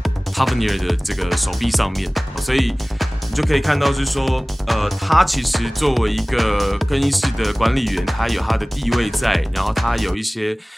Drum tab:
HH |xxoxxxoxxxoxxxox|xxoxxxoxxxoxxxox|xxoxxxoxxxoxxxox|xxoxxxoxxxoxxxox|
CP |----x-------x---|----x-------x---|----x-------x---|----x-------x---|
SD |r-----r----r----|-r----r-----r---|-r-----r----r---|r----r-----r----|
BD |o---o---o---o---|o---o---o---o---|o---o---o---o---|o---o---o---o---|

HH |xxoxxxoxxxoxxxox|xxoxxxoxxxoxxxox|
CP |----x-------x---|----x-------x---|
SD |r-----r----r----|-r----r-----r---|
BD |o---o---o---o---|o---o---o---o---|